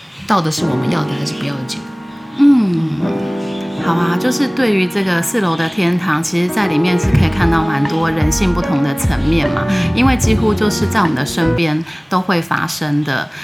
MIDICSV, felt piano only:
0, 0, Header, 1, 2, 480
1, 0, Start_track
1, 0, Key_signature, 6, "major"
1, 0, Tempo, 800000
1, 380, Time_signature, 4, 2, 24, 8
1, 6947, End_track
2, 0, Start_track
2, 0, Title_t, "Felt piano"
2, 0, Program_c, 0, 0
2, 344, Note_on_c, 0, 51, 64
2, 364, Note_on_c, 0, 56, 59
2, 381, Note_on_c, 0, 58, 63
2, 401, Note_on_c, 0, 61, 55
2, 420, Note_on_c, 0, 66, 74
2, 509, Control_c, 0, 64, 127
2, 1778, Note_off_c, 0, 51, 0
2, 1788, Note_off_c, 0, 56, 0
2, 1797, Note_off_c, 0, 58, 0
2, 1802, Note_on_c, 0, 52, 58
2, 1807, Note_off_c, 0, 61, 0
2, 1811, Note_on_c, 0, 55, 63
2, 1816, Note_off_c, 0, 66, 0
2, 1822, Note_on_c, 0, 59, 65
2, 1829, Control_c, 0, 64, 0
2, 1831, Note_on_c, 0, 62, 57
2, 1840, Note_on_c, 0, 67, 68
2, 1937, Control_c, 0, 64, 127
2, 2265, Note_on_c, 0, 51, 69
2, 2283, Note_on_c, 0, 54, 57
2, 2291, Note_off_c, 0, 52, 0
2, 2296, Note_off_c, 0, 55, 0
2, 2301, Note_off_c, 0, 59, 0
2, 2303, Note_on_c, 0, 58, 68
2, 2306, Note_off_c, 0, 62, 0
2, 2307, Control_c, 0, 64, 0
2, 2310, Note_off_c, 0, 67, 0
2, 2323, Note_on_c, 0, 61, 56
2, 2342, Note_on_c, 0, 65, 59
2, 2368, Note_off_c, 0, 65, 0
2, 2379, Note_on_c, 0, 66, 77
2, 2414, Control_c, 0, 64, 127
2, 3756, Note_off_c, 0, 66, 0
2, 3891, Note_on_c, 0, 66, 53
2, 3893, Note_on_c, 0, 63, 51
2, 3979, Note_off_c, 0, 66, 0
2, 3980, Note_off_c, 0, 63, 0
2, 3984, Note_on_c, 0, 68, 68
2, 3987, Note_on_c, 0, 65, 52
2, 4118, Note_off_c, 0, 68, 0
2, 4120, Note_off_c, 0, 65, 0
2, 4126, Note_on_c, 0, 70, 64
2, 4132, Note_on_c, 0, 66, 48
2, 4179, Note_off_c, 0, 51, 0
2, 4187, Note_off_c, 0, 54, 0
2, 4198, Note_off_c, 0, 58, 0
2, 4208, Note_off_c, 0, 61, 0
2, 4220, Note_on_c, 0, 56, 52
2, 4222, Note_on_c, 0, 58, 45
2, 4225, Note_on_c, 0, 63, 62
2, 4228, Control_c, 0, 64, 0
2, 4350, Control_c, 0, 64, 127
2, 4353, Note_off_c, 0, 70, 0
2, 4356, Note_off_c, 0, 66, 0
2, 4450, Note_on_c, 0, 68, 84
2, 4454, Note_off_c, 0, 56, 0
2, 4463, Note_on_c, 0, 56, 58
2, 4917, Note_off_c, 0, 58, 0
2, 4918, Note_off_c, 0, 56, 0
2, 4918, Note_off_c, 0, 63, 0
2, 4925, Note_on_c, 0, 70, 79
2, 4939, Note_on_c, 0, 58, 67
2, 4950, Note_off_c, 0, 68, 0
2, 5156, Note_off_c, 0, 70, 0
2, 5163, Note_off_c, 0, 58, 0
2, 5172, Note_on_c, 0, 73, 93
2, 5183, Note_on_c, 0, 61, 71
2, 5638, Note_off_c, 0, 61, 0
2, 5659, Note_on_c, 0, 55, 53
2, 5659, Note_on_c, 0, 74, 96
2, 5664, Note_on_c, 0, 62, 73
2, 5666, Note_on_c, 0, 66, 60
2, 5669, Control_c, 0, 64, 0
2, 5671, Note_off_c, 0, 73, 0
2, 5755, Control_c, 0, 64, 127
2, 5997, Note_off_c, 0, 55, 0
2, 6000, Note_off_c, 0, 66, 0
2, 6019, Note_off_c, 0, 74, 0
2, 6024, Note_off_c, 0, 62, 0
2, 6137, Note_on_c, 0, 54, 55
2, 6142, Note_on_c, 0, 61, 46
2, 6145, Note_on_c, 0, 65, 62
2, 6148, Control_c, 0, 64, 0
2, 6236, Control_c, 0, 64, 127
2, 6372, Note_on_c, 0, 70, 75
2, 6386, Note_on_c, 0, 58, 56
2, 6476, Note_off_c, 0, 54, 0
2, 6478, Note_off_c, 0, 61, 0
2, 6480, Note_off_c, 0, 65, 0
2, 6832, Note_off_c, 0, 70, 0
2, 6839, Note_off_c, 0, 58, 0
2, 6849, Note_on_c, 0, 71, 86
2, 6866, Note_on_c, 0, 59, 67
2, 6947, Note_off_c, 0, 59, 0
2, 6947, Note_off_c, 0, 71, 0
2, 6947, End_track
0, 0, End_of_file